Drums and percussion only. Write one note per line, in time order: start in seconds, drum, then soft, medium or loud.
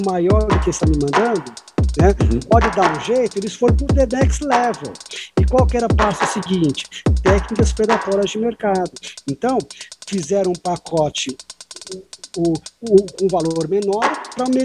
0.04 closed hi-hat medium
0.09 closed hi-hat medium
0.30 kick loud
0.30 closed hi-hat medium
0.41 closed hi-hat medium
0.51 kick loud
0.51 clap medium
0.51 closed hi-hat medium
0.62 closed hi-hat medium
0.72 closed hi-hat soft
0.80 kick loud
0.80 closed hi-hat soft
0.87 closed hi-hat medium
0.94 closed hi-hat medium
0.94 open hi-hat medium
1.01 closed hi-hat medium
1.08 closed hi-hat medium
1.15 clap loud
1.15 closed hi-hat medium
1.25 closed hi-hat medium
1.36 closed hi-hat medium
1.47 closed hi-hat medium
1.57 closed hi-hat medium
1.68 closed hi-hat soft
1.78 kick loud
1.78 closed hi-hat soft
1.83 closed hi-hat medium
1.89 closed hi-hat medium
1.94 closed hi-hat medium
1.99 kick loud
1.99 closed hi-hat medium
2.10 closed hi-hat medium
2.20 kick loud
2.20 closed hi-hat medium
2.31 closed hi-hat medium
2.42 closed hi-hat medium
2.52 kick loud
2.52 closed hi-hat medium
2.63 clap medium
2.73 closed hi-hat medium
2.84 clap loud
2.84 closed hi-hat medium
2.95 closed hi-hat medium
3.05 closed hi-hat medium
3.16 closed hi-hat medium
3.26 closed hi-hat medium
3.31 closed hi-hat medium
3.37 closed hi-hat medium
3.42 closed hi-hat medium
3.47 closed hi-hat medium
3.68 kick loud
3.68 closed hi-hat medium
3.79 closed hi-hat medium
3.89 kick loud
3.89 closed hi-hat medium
4.00 closed hi-hat medium
4.11 closed hi-hat medium
4.21 kick loud
4.21 closed hi-hat medium
4.42 closed hi-hat medium
4.53 clap loud
4.53 closed hi-hat medium
4.64 closed hi-hat medium
4.74 closed hi-hat medium
4.85 closed hi-hat medium
4.95 closed hi-hat medium
5.00 closed hi-hat medium
5.06 closed hi-hat medium
5.11 closed hi-hat medium
5.16 closed hi-hat medium
5.37 kick loud
5.37 closed hi-hat medium
5.48 closed hi-hat medium
5.58 kick loud
5.58 closed hi-hat medium
5.69 closed hi-hat medium
5.79 closed hi-hat medium
5.90 kick loud
5.90 closed hi-hat medium
6.01 clap loud
6.11 closed hi-hat medium
6.22 clap loud
6.22 closed hi-hat medium
6.32 closed hi-hat medium
6.43 closed hi-hat medium
6.54 closed hi-hat medium
6.64 closed hi-hat medium
6.69 closed hi-hat medium
6.75 closed hi-hat medium
6.80 closed hi-hat medium
6.85 closed hi-hat medium
7.06 kick loud
7.06 closed hi-hat medium
7.17 closed hi-hat medium
7.27 kick loud
7.27 clap medium
7.27 closed hi-hat medium
7.38 closed hi-hat medium
7.49 closed hi-hat soft
7.56 kick loud
7.56 closed hi-hat soft
7.63 closed hi-hat medium
7.70 closed hi-hat medium
7.70 open hi-hat medium
7.77 closed hi-hat medium
7.84 closed hi-hat medium
7.91 clap loud
7.91 closed hi-hat medium
8.01 closed hi-hat medium
8.12 closed hi-hat medium
8.23 closed hi-hat medium
8.75 closed hi-hat medium
8.86 closed hi-hat medium
8.96 closed hi-hat medium
9.07 closed hi-hat medium
9.17 closed hi-hat medium
9.28 closed hi-hat medium
9.49 closed hi-hat medium
9.60 closed hi-hat medium
9.70 closed hi-hat medium
9.81 closed hi-hat medium
9.92 closed hi-hat medium
10.02 closed hi-hat medium
10.07 closed hi-hat medium
10.13 closed hi-hat medium
10.18 closed hi-hat medium
10.23 closed hi-hat medium
10.44 closed hi-hat medium
10.55 closed hi-hat medium
10.65 closed hi-hat medium
10.76 closed hi-hat medium
10.86 closed hi-hat medium
10.97 closed hi-hat medium
11.18 closed hi-hat medium
11.29 closed hi-hat medium
11.40 closed hi-hat medium
11.50 closed hi-hat medium
11.61 closed hi-hat medium
11.71 closed hi-hat medium
11.76 closed hi-hat medium
11.82 closed hi-hat medium
11.87 closed hi-hat medium
11.92 closed hi-hat medium
12.13 closed hi-hat medium
12.24 closed hi-hat medium
12.34 closed hi-hat medium
12.45 closed hi-hat medium
12.55 closed hi-hat medium
12.66 closed hi-hat medium
12.87 closed hi-hat medium
12.98 closed hi-hat medium
13.08 closed hi-hat medium
13.19 closed hi-hat medium
13.30 closed hi-hat medium
13.40 closed hi-hat medium
13.45 closed hi-hat medium
13.51 closed hi-hat medium
13.56 closed hi-hat medium
13.61 closed hi-hat medium
13.82 closed hi-hat medium
13.93 closed hi-hat medium
14.03 clap medium
14.03 closed hi-hat medium
14.14 closed hi-hat medium
14.25 closed hi-hat soft
14.32 closed hi-hat soft
14.39 closed hi-hat medium
14.46 closed hi-hat medium
14.53 closed hi-hat medium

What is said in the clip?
maior do que está me mandando, né? Uhum. pode dar um jeito, eles foram para o the next level. E qual que era o passo seguinte? Técnicas predatórias de mercado. Então, fizeram um pacote o, o, um valor menor para